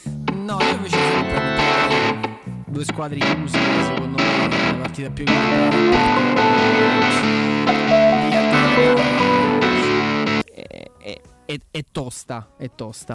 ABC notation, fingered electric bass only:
X:1
M:4/4
L:1/8
Q:"Swing" 1/4=92
K:Dmix
V:1 name="Fingered electric bass" clef=bass
D,, D,, F,, F,, D,, D,, A,, B,,, | A,,, A,,, E,, E,, E,, E,, E,, ^C,, | D,,2 A,, A,, A,, A,, A,,2 | D,, D,, D,, D,, F,, F,, A,, A,, |]